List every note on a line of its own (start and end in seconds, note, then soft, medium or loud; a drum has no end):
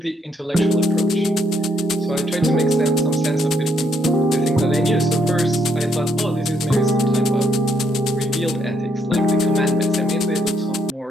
0.54 2.39 F3 medium
0.54 2.40 G#3 medium
0.54 shaker medium
0.58 2.41 D#4 medium
0.58 2.42 G4 medium
0.71 shaker soft
0.83 shaker loud
0.98 shaker medium
1.10 shaker medium
1.25 shaker medium
1.37 shaker medium
1.52 shaker medium
1.64 shaker medium
1.78 shaker medium
1.90 shaker loud
2.17 shaker medium
2.32 shaker medium
2.42 4.01 D#3 medium
2.42 4.02 A#3 medium
2.42 shaker medium
2.46 4.03 C4 medium
2.46 2.53 G4 medium
2.54 4.07 G#4 medium
2.60 shaker medium
2.71 shaker medium
2.86 shaker soft
2.97 shaker loud
3.13 shaker medium
3.24 shaker medium
3.39 shaker medium
3.51 shaker medium
3.67 shaker soft
3.78 shaker medium
3.93 shaker medium
4.04 4.56 D#3 medium
4.04 4.59 A#3 soft
4.04 4.59 C4 soft
4.04 4.13 F4 soft
4.04 shaker loud
4.14 4.63 G4 medium
4.32 shaker medium
4.46 shaker medium
4.56 6.68 A#2 medium
4.56 6.68 D#3 medium
4.56 6.69 G3 medium
4.56 shaker medium
4.61 6.70 D4 medium
4.61 6.71 F4 medium
4.74 shaker medium
4.85 shaker medium
5.00 shaker medium
5.12 shaker loud
5.27 shaker soft
5.39 shaker medium
5.54 shaker medium
5.66 shaker medium
5.81 shaker medium
5.92 shaker medium
6.07 shaker medium
6.19 shaker loud
6.46 shaker medium
6.61 shaker medium
6.70 8.82 C3 medium
6.70 8.83 G#3 medium
6.70 shaker medium
6.74 8.84 A#3 medium
6.74 8.85 G4 medium
6.88 shaker medium
7.00 shaker medium
7.14 shaker soft
7.26 shaker loud
7.41 shaker medium
7.53 shaker medium
7.68 shaker medium
7.80 shaker medium
7.95 shaker medium
8.07 shaker medium
8.21 shaker medium
8.33 shaker loud
8.48 shaker medium
9.12 10.90 F3 medium
9.12 10.90 G#3 medium
9.12 shaker medium
9.16 10.90 D#4 medium
9.16 10.90 G4 medium
9.29 shaker medium
9.40 shaker loud
9.55 shaker medium
9.67 shaker medium
9.82 shaker medium
9.94 shaker loud
10.09 shaker medium
10.21 shaker medium
10.35 shaker medium
10.47 shaker loud
10.74 shaker medium